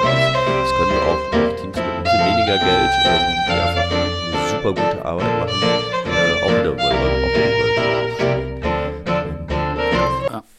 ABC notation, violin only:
X:1
M:4/4
L:1/8
Q:"Swing" 1/4=140
K:Cmix
V:1 name="Violin"
e c6 z | z f2 g4- g | f d4 z3 | z d2 c d2 z f |
B6- B z | [K:Dm] z4 z B c ^c |]